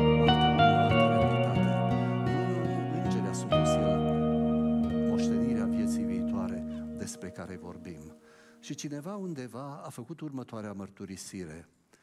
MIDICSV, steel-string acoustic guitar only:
0, 0, Header, 1, 2, 480
1, 0, Start_track
1, 0, Key_signature, -6, "minor"
1, 0, Tempo, 626959
1, 921, Time_signature, 3, 2, 24, 8
1, 921, Tempo, 688073
1, 1401, Tempo, 752823
1, 1881, Tempo, 845070
1, 2361, Tempo, 895522
1, 5574, End_track
2, 0, Start_track
2, 0, Title_t, "Steel-string acoustic guitar"
2, 0, Program_c, 0, 25
2, 0, Note_on_c, 0, 39, 55
2, 0, Note_on_c, 0, 51, 50
2, 0, Note_on_c, 0, 58, 42
2, 207, Note_on_c, 0, 66, 45
2, 433, Note_off_c, 0, 39, 0
2, 445, Note_on_c, 0, 44, 45
2, 680, Note_off_c, 0, 44, 0
2, 683, Note_on_c, 0, 46, 49
2, 899, Note_off_c, 0, 58, 0
2, 926, Note_off_c, 0, 46, 0
2, 927, Note_off_c, 0, 51, 0
2, 928, Note_on_c, 0, 47, 51
2, 1164, Note_on_c, 0, 54, 44
2, 1411, Note_on_c, 0, 59, 40
2, 1636, Note_off_c, 0, 66, 0
2, 1638, Note_on_c, 0, 66, 42
2, 1882, Note_on_c, 0, 61, 39
2, 2105, Note_off_c, 0, 54, 0
2, 2112, Note_on_c, 0, 54, 39
2, 2330, Note_off_c, 0, 54, 0
2, 2331, Note_off_c, 0, 61, 0
2, 2332, Note_off_c, 0, 66, 0
2, 2334, Note_off_c, 0, 47, 0
2, 2335, Note_off_c, 0, 59, 0
2, 2362, Note_on_c, 0, 39, 36
2, 2373, Note_on_c, 0, 51, 36
2, 2386, Note_on_c, 0, 58, 35
2, 2396, Note_on_c, 0, 66, 34
2, 3082, Note_on_c, 0, 70, 43
2, 3114, Note_off_c, 0, 66, 0
2, 3116, Note_on_c, 0, 75, 39
2, 4238, Note_off_c, 0, 39, 0
2, 4249, Note_off_c, 0, 51, 0
2, 4262, Note_off_c, 0, 58, 0
2, 4851, Note_off_c, 0, 70, 0
2, 4885, Note_off_c, 0, 75, 0
2, 5574, End_track
0, 0, End_of_file